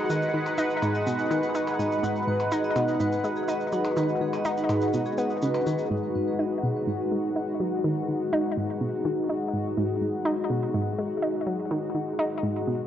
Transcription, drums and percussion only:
0, 0, Header, 1, 3, 480
1, 0, Start_track
1, 0, Tempo, 483871
1, 98, Time_signature, 4, 2, 24, 8
1, 12764, End_track
2, 0, Start_track
2, 0, Title_t, "Percussion blips"
2, 457, Note_on_c, 9, 77, 50
2, 556, Note_off_c, 9, 77, 0
2, 815, Note_on_c, 9, 77, 52
2, 914, Note_off_c, 9, 77, 0
2, 1661, Note_on_c, 9, 77, 48
2, 1760, Note_off_c, 9, 77, 0
2, 2381, Note_on_c, 9, 77, 50
2, 2480, Note_off_c, 9, 77, 0
2, 2739, Note_on_c, 9, 77, 53
2, 2838, Note_off_c, 9, 77, 0
2, 3816, Note_on_c, 9, 77, 68
2, 3915, Note_off_c, 9, 77, 0
2, 4298, Note_on_c, 9, 77, 53
2, 4397, Note_off_c, 9, 77, 0
2, 4655, Note_on_c, 9, 77, 53
2, 4754, Note_off_c, 9, 77, 0
2, 5498, Note_on_c, 9, 77, 49
2, 5597, Note_off_c, 9, 77, 0
2, 12764, End_track
3, 0, Start_track
3, 0, Title_t, "Drums"
3, 96, Note_on_c, 9, 82, 82
3, 195, Note_off_c, 9, 82, 0
3, 218, Note_on_c, 9, 82, 36
3, 318, Note_off_c, 9, 82, 0
3, 457, Note_on_c, 9, 82, 37
3, 556, Note_off_c, 9, 82, 0
3, 573, Note_on_c, 9, 82, 90
3, 673, Note_off_c, 9, 82, 0
3, 695, Note_on_c, 9, 82, 33
3, 794, Note_off_c, 9, 82, 0
3, 815, Note_on_c, 9, 82, 61
3, 914, Note_off_c, 9, 82, 0
3, 939, Note_on_c, 9, 82, 36
3, 1039, Note_off_c, 9, 82, 0
3, 1058, Note_on_c, 9, 82, 78
3, 1157, Note_off_c, 9, 82, 0
3, 1177, Note_on_c, 9, 82, 36
3, 1276, Note_off_c, 9, 82, 0
3, 1299, Note_on_c, 9, 82, 57
3, 1398, Note_off_c, 9, 82, 0
3, 1420, Note_on_c, 9, 82, 36
3, 1519, Note_off_c, 9, 82, 0
3, 1538, Note_on_c, 9, 82, 84
3, 1637, Note_off_c, 9, 82, 0
3, 1661, Note_on_c, 9, 82, 36
3, 1760, Note_off_c, 9, 82, 0
3, 1783, Note_on_c, 9, 82, 64
3, 1882, Note_off_c, 9, 82, 0
3, 1904, Note_on_c, 9, 82, 34
3, 2003, Note_off_c, 9, 82, 0
3, 2021, Note_on_c, 9, 82, 77
3, 2121, Note_off_c, 9, 82, 0
3, 2143, Note_on_c, 9, 82, 35
3, 2242, Note_off_c, 9, 82, 0
3, 2381, Note_on_c, 9, 82, 36
3, 2480, Note_off_c, 9, 82, 0
3, 2499, Note_on_c, 9, 82, 89
3, 2598, Note_off_c, 9, 82, 0
3, 2620, Note_on_c, 9, 82, 33
3, 2719, Note_off_c, 9, 82, 0
3, 2739, Note_on_c, 9, 82, 58
3, 2838, Note_off_c, 9, 82, 0
3, 2860, Note_on_c, 9, 82, 35
3, 2959, Note_off_c, 9, 82, 0
3, 2976, Note_on_c, 9, 82, 77
3, 3076, Note_off_c, 9, 82, 0
3, 3099, Note_on_c, 9, 82, 34
3, 3198, Note_off_c, 9, 82, 0
3, 3215, Note_on_c, 9, 82, 55
3, 3315, Note_off_c, 9, 82, 0
3, 3334, Note_on_c, 9, 82, 36
3, 3433, Note_off_c, 9, 82, 0
3, 3456, Note_on_c, 9, 82, 81
3, 3555, Note_off_c, 9, 82, 0
3, 3576, Note_on_c, 9, 82, 37
3, 3676, Note_off_c, 9, 82, 0
3, 3694, Note_on_c, 9, 82, 61
3, 3793, Note_off_c, 9, 82, 0
3, 3816, Note_on_c, 9, 82, 35
3, 3915, Note_off_c, 9, 82, 0
3, 3936, Note_on_c, 9, 82, 80
3, 4035, Note_off_c, 9, 82, 0
3, 4055, Note_on_c, 9, 82, 35
3, 4155, Note_off_c, 9, 82, 0
3, 4298, Note_on_c, 9, 82, 36
3, 4397, Note_off_c, 9, 82, 0
3, 4414, Note_on_c, 9, 82, 88
3, 4514, Note_off_c, 9, 82, 0
3, 4536, Note_on_c, 9, 82, 36
3, 4635, Note_off_c, 9, 82, 0
3, 4655, Note_on_c, 9, 82, 62
3, 4754, Note_off_c, 9, 82, 0
3, 4774, Note_on_c, 9, 82, 37
3, 4873, Note_off_c, 9, 82, 0
3, 4894, Note_on_c, 9, 82, 84
3, 4993, Note_off_c, 9, 82, 0
3, 5015, Note_on_c, 9, 82, 35
3, 5114, Note_off_c, 9, 82, 0
3, 5137, Note_on_c, 9, 82, 59
3, 5236, Note_off_c, 9, 82, 0
3, 5257, Note_on_c, 9, 82, 35
3, 5356, Note_off_c, 9, 82, 0
3, 5376, Note_on_c, 9, 82, 81
3, 5476, Note_off_c, 9, 82, 0
3, 5498, Note_on_c, 9, 82, 37
3, 5597, Note_off_c, 9, 82, 0
3, 5618, Note_on_c, 9, 82, 59
3, 5717, Note_off_c, 9, 82, 0
3, 5736, Note_on_c, 9, 82, 36
3, 5836, Note_off_c, 9, 82, 0
3, 12764, End_track
0, 0, End_of_file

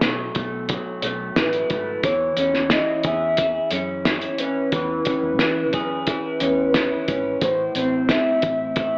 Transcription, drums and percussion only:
0, 0, Header, 1, 2, 480
1, 0, Start_track
1, 0, Key_signature, 4, "major"
1, 0, Tempo, 672646
1, 1453, Time_signature, 4, 2, 24, 8
1, 6406, End_track
2, 0, Start_track
2, 0, Title_t, "Drums"
2, 10, Note_on_c, 9, 38, 95
2, 12, Note_on_c, 9, 42, 80
2, 81, Note_off_c, 9, 38, 0
2, 83, Note_off_c, 9, 42, 0
2, 249, Note_on_c, 9, 42, 71
2, 257, Note_on_c, 9, 36, 89
2, 321, Note_off_c, 9, 42, 0
2, 328, Note_off_c, 9, 36, 0
2, 491, Note_on_c, 9, 42, 68
2, 498, Note_on_c, 9, 36, 83
2, 562, Note_off_c, 9, 42, 0
2, 569, Note_off_c, 9, 36, 0
2, 731, Note_on_c, 9, 42, 70
2, 802, Note_off_c, 9, 42, 0
2, 973, Note_on_c, 9, 38, 101
2, 973, Note_on_c, 9, 42, 81
2, 1044, Note_off_c, 9, 38, 0
2, 1044, Note_off_c, 9, 42, 0
2, 1091, Note_on_c, 9, 42, 47
2, 1162, Note_off_c, 9, 42, 0
2, 1212, Note_on_c, 9, 42, 58
2, 1217, Note_on_c, 9, 36, 96
2, 1283, Note_off_c, 9, 42, 0
2, 1288, Note_off_c, 9, 36, 0
2, 1452, Note_on_c, 9, 42, 87
2, 1454, Note_on_c, 9, 36, 112
2, 1523, Note_off_c, 9, 42, 0
2, 1525, Note_off_c, 9, 36, 0
2, 1689, Note_on_c, 9, 42, 61
2, 1760, Note_off_c, 9, 42, 0
2, 1812, Note_on_c, 9, 38, 33
2, 1883, Note_off_c, 9, 38, 0
2, 1926, Note_on_c, 9, 38, 106
2, 1928, Note_on_c, 9, 42, 75
2, 1997, Note_off_c, 9, 38, 0
2, 1999, Note_off_c, 9, 42, 0
2, 2165, Note_on_c, 9, 42, 65
2, 2174, Note_on_c, 9, 36, 91
2, 2237, Note_off_c, 9, 42, 0
2, 2246, Note_off_c, 9, 36, 0
2, 2406, Note_on_c, 9, 42, 75
2, 2415, Note_on_c, 9, 36, 77
2, 2477, Note_off_c, 9, 42, 0
2, 2486, Note_off_c, 9, 36, 0
2, 2645, Note_on_c, 9, 42, 72
2, 2716, Note_off_c, 9, 42, 0
2, 2892, Note_on_c, 9, 38, 102
2, 2892, Note_on_c, 9, 42, 83
2, 2964, Note_off_c, 9, 38, 0
2, 2964, Note_off_c, 9, 42, 0
2, 3008, Note_on_c, 9, 42, 46
2, 3079, Note_off_c, 9, 42, 0
2, 3129, Note_on_c, 9, 42, 64
2, 3200, Note_off_c, 9, 42, 0
2, 3369, Note_on_c, 9, 42, 79
2, 3372, Note_on_c, 9, 36, 102
2, 3440, Note_off_c, 9, 42, 0
2, 3444, Note_off_c, 9, 36, 0
2, 3605, Note_on_c, 9, 42, 67
2, 3616, Note_on_c, 9, 36, 95
2, 3677, Note_off_c, 9, 42, 0
2, 3688, Note_off_c, 9, 36, 0
2, 3846, Note_on_c, 9, 38, 97
2, 3848, Note_on_c, 9, 42, 69
2, 3918, Note_off_c, 9, 38, 0
2, 3920, Note_off_c, 9, 42, 0
2, 4088, Note_on_c, 9, 42, 70
2, 4095, Note_on_c, 9, 36, 88
2, 4160, Note_off_c, 9, 42, 0
2, 4166, Note_off_c, 9, 36, 0
2, 4329, Note_on_c, 9, 42, 73
2, 4335, Note_on_c, 9, 36, 82
2, 4401, Note_off_c, 9, 42, 0
2, 4407, Note_off_c, 9, 36, 0
2, 4569, Note_on_c, 9, 42, 65
2, 4640, Note_off_c, 9, 42, 0
2, 4811, Note_on_c, 9, 38, 109
2, 4811, Note_on_c, 9, 42, 85
2, 4883, Note_off_c, 9, 38, 0
2, 4883, Note_off_c, 9, 42, 0
2, 5052, Note_on_c, 9, 42, 64
2, 5056, Note_on_c, 9, 36, 86
2, 5123, Note_off_c, 9, 42, 0
2, 5127, Note_off_c, 9, 36, 0
2, 5291, Note_on_c, 9, 42, 90
2, 5293, Note_on_c, 9, 36, 111
2, 5362, Note_off_c, 9, 42, 0
2, 5365, Note_off_c, 9, 36, 0
2, 5530, Note_on_c, 9, 42, 68
2, 5602, Note_off_c, 9, 42, 0
2, 5771, Note_on_c, 9, 38, 102
2, 5773, Note_on_c, 9, 42, 81
2, 5843, Note_off_c, 9, 38, 0
2, 5845, Note_off_c, 9, 42, 0
2, 6010, Note_on_c, 9, 42, 68
2, 6017, Note_on_c, 9, 36, 102
2, 6081, Note_off_c, 9, 42, 0
2, 6088, Note_off_c, 9, 36, 0
2, 6250, Note_on_c, 9, 42, 70
2, 6257, Note_on_c, 9, 36, 82
2, 6322, Note_off_c, 9, 42, 0
2, 6328, Note_off_c, 9, 36, 0
2, 6406, End_track
0, 0, End_of_file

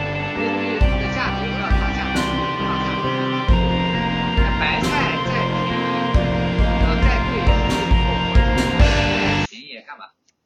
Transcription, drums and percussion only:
0, 0, Header, 1, 2, 480
1, 0, Start_track
1, 0, Tempo, 888889
1, 437, Time_signature, 6, 3, 24, 8
1, 5107, End_track
2, 0, Start_track
2, 0, Title_t, "Drums"
2, 195, Note_on_c, 9, 51, 58
2, 249, Note_off_c, 9, 51, 0
2, 436, Note_on_c, 9, 51, 73
2, 437, Note_on_c, 9, 36, 93
2, 490, Note_off_c, 9, 51, 0
2, 491, Note_off_c, 9, 36, 0
2, 677, Note_on_c, 9, 51, 64
2, 731, Note_off_c, 9, 51, 0
2, 921, Note_on_c, 9, 36, 74
2, 922, Note_on_c, 9, 51, 65
2, 975, Note_off_c, 9, 36, 0
2, 976, Note_off_c, 9, 51, 0
2, 1161, Note_on_c, 9, 38, 105
2, 1161, Note_on_c, 9, 51, 83
2, 1215, Note_off_c, 9, 38, 0
2, 1215, Note_off_c, 9, 51, 0
2, 1405, Note_on_c, 9, 51, 67
2, 1459, Note_off_c, 9, 51, 0
2, 1646, Note_on_c, 9, 51, 66
2, 1700, Note_off_c, 9, 51, 0
2, 1882, Note_on_c, 9, 36, 96
2, 1882, Note_on_c, 9, 51, 93
2, 1936, Note_off_c, 9, 36, 0
2, 1936, Note_off_c, 9, 51, 0
2, 2126, Note_on_c, 9, 51, 69
2, 2180, Note_off_c, 9, 51, 0
2, 2362, Note_on_c, 9, 36, 80
2, 2362, Note_on_c, 9, 51, 74
2, 2416, Note_off_c, 9, 36, 0
2, 2416, Note_off_c, 9, 51, 0
2, 2604, Note_on_c, 9, 38, 108
2, 2604, Note_on_c, 9, 51, 99
2, 2658, Note_off_c, 9, 38, 0
2, 2658, Note_off_c, 9, 51, 0
2, 2838, Note_on_c, 9, 51, 70
2, 2892, Note_off_c, 9, 51, 0
2, 3081, Note_on_c, 9, 51, 72
2, 3135, Note_off_c, 9, 51, 0
2, 3318, Note_on_c, 9, 36, 107
2, 3372, Note_off_c, 9, 36, 0
2, 3556, Note_on_c, 9, 36, 67
2, 3610, Note_off_c, 9, 36, 0
2, 3675, Note_on_c, 9, 36, 61
2, 3729, Note_off_c, 9, 36, 0
2, 3795, Note_on_c, 9, 36, 79
2, 3849, Note_off_c, 9, 36, 0
2, 4033, Note_on_c, 9, 36, 89
2, 4087, Note_off_c, 9, 36, 0
2, 4152, Note_on_c, 9, 38, 78
2, 4206, Note_off_c, 9, 38, 0
2, 4271, Note_on_c, 9, 36, 85
2, 4325, Note_off_c, 9, 36, 0
2, 4511, Note_on_c, 9, 36, 104
2, 4565, Note_off_c, 9, 36, 0
2, 4625, Note_on_c, 9, 38, 89
2, 4679, Note_off_c, 9, 38, 0
2, 4745, Note_on_c, 9, 49, 115
2, 4750, Note_on_c, 9, 36, 106
2, 4799, Note_off_c, 9, 49, 0
2, 4804, Note_off_c, 9, 36, 0
2, 4985, Note_on_c, 9, 51, 82
2, 5039, Note_off_c, 9, 51, 0
2, 5107, End_track
0, 0, End_of_file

